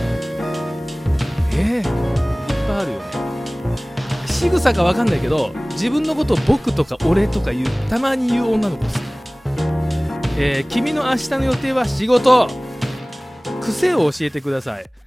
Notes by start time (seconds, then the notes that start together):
Already playing: A#1 D#3 F#3 A#3 C#4 F4 C#5
0.22 closed hi-hat
0.38 D#3 F#3 A#3 C#4 F4
0.42 D#5
0.54 closed hi-hat
0.88 closed hi-hat
1.06 C#2, kick
1.19 snare, closed hi-hat
1.38 kick
1.52 C#2, closed hi-hat
1.84 A#1 C3 C#3 G#3 A#3 F4, closed hi-hat
2.03 C#5
2.16 D#5, kick, closed hi-hat
2.49 G#1 C#5, snare, closed hi-hat
2.80 closed hi-hat
2.99 D#5
3.12 C#3 G#3 A#3 C4 F4, closed hi-hat
3.46 closed hi-hat
3.65 A#1
3.77 closed hi-hat
3.97 snare
4.10 snare, closed hi-hat
4.29 C#2, snare
4.40 D#2 D#3 F#3 A#3 C#4 F4, closed hi-hat
4.74 closed hi-hat
4.92 D#3 F#3 A#3 C#4 F4
5.07 A#1, snare, closed hi-hat
5.38 closed hi-hat
5.54 D#3 F#3 A#3 C#4 F4
5.71 closed hi-hat
6.04 closed hi-hat
6.23 C#2
6.35 snare, closed hi-hat
6.68 C#2, closed hi-hat
7.00 A#1 C#3 G#3 A#3 C4 F4, closed hi-hat
7.33 closed hi-hat
7.65 G#1, snare, closed hi-hat
7.96 closed hi-hat
8.29 C#3 G#3 A#3 C4 F4, closed hi-hat
8.63 closed hi-hat
8.81 A#1, snare
8.93 snare, closed hi-hat
9.26 closed hi-hat
9.45 C#2
9.57 D#2 D#3 F#3 A#3 C#4 F4, closed hi-hat
9.91 closed hi-hat
10.08 D#3 F#3 A#3 C#4 F4
10.23 A#1, snare, closed hi-hat
10.54 closed hi-hat
10.71 D#3 F#3 A#3 C#4 F4
10.87 closed hi-hat
11.20 closed hi-hat
11.39 C#2
11.52 snare, closed hi-hat
11.84 C#2, closed hi-hat
12.16 C#3 G#3 A#3 C4 F4, closed hi-hat
12.49 closed hi-hat
12.81 snare, closed hi-hat
13.13 closed hi-hat
13.45 C#3 G#3 A#3 C4 F4, closed hi-hat
13.79 closed hi-hat
13.98 snare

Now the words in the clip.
えー、いっぱいあるよね。仕草か分かんないけど自分のことを僕とか俺とか言うたまに言う女の子好き。えー君の明日の予定は仕事。癖を教えてください。